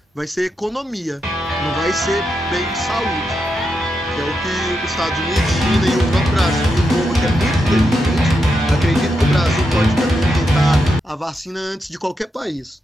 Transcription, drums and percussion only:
5.36 kick loud
5.36 crash loud
5.36 crash medium
5.49 kick medium
5.62 kick medium
5.62 crash medium
5.74 kick medium
5.87 snare loud
5.87 crash medium
6.00 kick medium
6.13 kick medium
6.13 crash medium
6.26 kick medium
6.39 kick loud
6.39 crash loud
6.64 kick loud
6.64 crash medium
6.77 kick medium
6.90 snare loud
6.90 crash medium
7.15 kick loud
7.15 crash medium
7.28 kick medium
7.41 kick medium
7.41 crash medium
7.54 kick medium
7.66 kick medium
7.66 crash medium
7.79 kick medium
7.92 snare loud
7.92 crash medium
8.05 kick medium
8.17 kick medium
8.17 crash medium
8.30 kick medium
8.43 kick loud
8.43 crash medium
8.69 kick loud
8.69 crash medium
8.82 kick medium
8.95 snare loud
8.95 crash medium
9.20 kick loud
9.20 crash medium
9.33 kick medium
9.46 kick medium
9.46 crash medium
9.59 kick medium
9.71 kick medium
9.71 crash medium
9.84 kick medium
9.97 snare loud
9.97 crash medium
10.10 kick medium
10.22 kick medium
10.22 crash medium
10.35 kick medium
10.47 kick loud
10.47 crash medium
10.73 kick loud
10.73 crash medium
10.86 kick medium

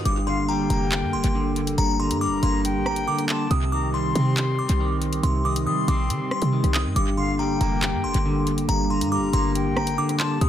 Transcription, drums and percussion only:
0.05 closed hi-hat medium
0.70 closed hi-hat medium
0.92 clap loud
0.92 closed hi-hat medium
1.24 closed hi-hat medium
1.56 closed hi-hat medium
1.67 closed hi-hat medium
1.78 closed hi-hat medium
2.11 closed hi-hat loud
2.43 closed hi-hat medium
2.65 closed hi-hat medium
2.86 cross-stick medium
2.96 closed hi-hat medium
3.19 closed hi-hat medium
3.29 clap loud
3.29 closed hi-hat medium
3.51 closed hi-hat medium
4.15 closed hi-hat medium
4.37 clap loud
4.37 closed hi-hat medium
4.69 closed hi-hat medium
5.02 closed hi-hat medium
5.13 closed hi-hat medium
5.23 closed hi-hat medium
5.56 closed hi-hat loud
5.88 closed hi-hat medium
6.10 closed hi-hat loud
6.31 cross-stick loud
6.42 closed hi-hat medium
6.64 closed hi-hat medium
6.74 clap loud
6.74 closed hi-hat medium
6.96 closed hi-hat medium
7.61 closed hi-hat medium
7.82 clap loud
7.82 closed hi-hat medium
8.14 closed hi-hat medium
8.47 closed hi-hat medium
8.58 closed hi-hat medium
8.69 closed hi-hat medium
9.01 closed hi-hat loud
9.33 closed hi-hat medium
9.55 closed hi-hat medium
9.77 cross-stick medium
9.87 closed hi-hat medium
10.09 closed hi-hat medium
10.19 clap loud
10.19 closed hi-hat medium
10.41 closed hi-hat medium

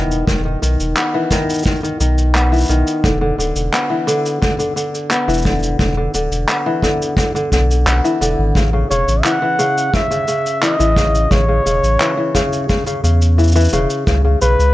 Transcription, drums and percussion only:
0.11 cabasa soft
0.27 kick loud
0.27 cabasa medium
0.63 cabasa medium
0.80 cabasa soft
0.96 clap loud
0.96 cabasa soft
1.31 kick medium
1.31 cabasa medium
1.50 cabasa soft
1.54 cabasa soft
1.58 cabasa soft
1.63 kick loud
1.63 cabasa soft
1.66 cabasa medium
1.66 cabasa soft
1.76 cabasa soft
1.80 cabasa soft
1.85 cabasa soft
2.01 cabasa medium
2.18 cabasa soft
2.35 clap medium
2.35 cabasa medium
2.53 cabasa soft
2.56 cabasa soft
2.58 cabasa soft
2.60 cabasa soft
2.63 cabasa soft
2.65 cabasa soft
2.68 cabasa soft
2.70 cabasa medium
2.87 cabasa soft
3.04 kick loud
3.04 cabasa medium
3.40 cabasa medium
3.56 cabasa medium
3.73 clap medium
3.73 cabasa medium
4.08 cabasa medium
4.26 cabasa medium
4.42 kick loud
4.42 cabasa medium
4.60 cabasa soft
4.77 cabasa medium
4.95 cabasa soft
5.11 clap medium
5.11 cabasa medium
5.29 cabasa soft
5.34 cabasa soft
5.38 cabasa soft
5.42 kick loud
5.42 cabasa soft
5.46 cabasa medium
5.55 cabasa soft
5.59 cabasa soft
5.63 cabasa medium
5.79 kick loud
5.79 cabasa medium
6.14 cabasa medium
6.32 cabasa medium
6.49 clap loud
6.49 cabasa medium
6.82 kick medium
6.82 cabasa medium
7.02 cabasa medium
7.17 kick loud
7.17 cabasa medium
7.36 cabasa soft
7.52 kick medium
7.52 cabasa medium
7.71 cabasa medium
7.87 clap loud
7.87 cabasa medium
8.05 cabasa soft
8.22 cabasa medium
8.55 kick loud
8.55 cabasa medium
8.91 cabasa medium
9.08 cabasa soft
9.24 clap medium
9.24 cabasa medium
9.60 cabasa medium
9.78 cabasa soft
9.94 kick loud
9.94 cabasa medium
10.12 cabasa soft
10.28 cabasa medium
10.46 cabasa soft
10.63 clap medium
10.63 cabasa medium
10.80 cabasa soft
10.96 kick loud
10.96 cabasa medium
11.15 cabasa medium
11.31 kick loud
11.31 cabasa soft
11.67 cabasa medium
11.84 cabasa soft
12.00 clap medium
12.00 cabasa medium
12.35 kick medium
12.35 cabasa medium
12.53 cabasa soft
12.69 kick loud
12.69 cabasa medium
12.87 cabasa soft
13.05 cabasa medium
13.22 cabasa soft
13.39 cabasa soft
13.43 cabasa soft
13.48 cabasa soft
13.52 cabasa soft
13.56 cabasa soft
13.60 cabasa soft
13.65 cabasa soft
13.69 cabasa medium
13.73 cabasa medium
13.90 cabasa soft
14.07 kick loud
14.07 cabasa medium
14.42 cabasa medium
14.60 cabasa soft

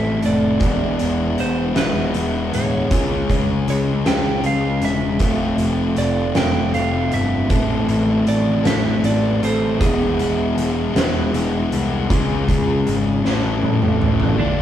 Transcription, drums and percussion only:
0.22 closed hi-hat medium
0.60 kick loud
0.60 closed hi-hat medium
0.99 closed hi-hat medium
1.38 closed hi-hat medium
1.76 snare loud
1.76 closed hi-hat medium
2.14 closed hi-hat medium
2.53 closed hi-hat medium
2.91 kick loud
2.91 closed hi-hat medium
3.30 kick medium
3.30 closed hi-hat medium
3.68 closed hi-hat medium
4.06 snare loud
4.06 closed hi-hat medium
4.44 closed hi-hat medium
4.82 closed hi-hat medium
5.19 kick loud
5.19 closed hi-hat medium
5.58 closed hi-hat medium
5.96 closed hi-hat medium
6.35 snare loud
6.35 closed hi-hat medium
6.74 closed hi-hat medium
7.12 closed hi-hat medium
7.50 kick loud
7.50 closed hi-hat medium
7.89 closed hi-hat medium
8.27 closed hi-hat medium
8.65 snare loud
8.65 closed hi-hat medium
9.04 closed hi-hat medium
9.43 closed hi-hat medium
9.81 kick loud
9.81 closed hi-hat medium
10.19 closed hi-hat medium
10.58 closed hi-hat medium
10.96 snare loud
10.96 closed hi-hat medium
11.34 closed hi-hat medium
11.72 closed hi-hat medium
12.10 kick loud
12.10 closed hi-hat medium
12.49 kick medium
12.49 closed hi-hat medium
12.87 closed hi-hat medium
13.25 snare medium
13.63 high tom medium
13.82 mid tom medium
14.02 mid tom medium
14.20 floor tom medium

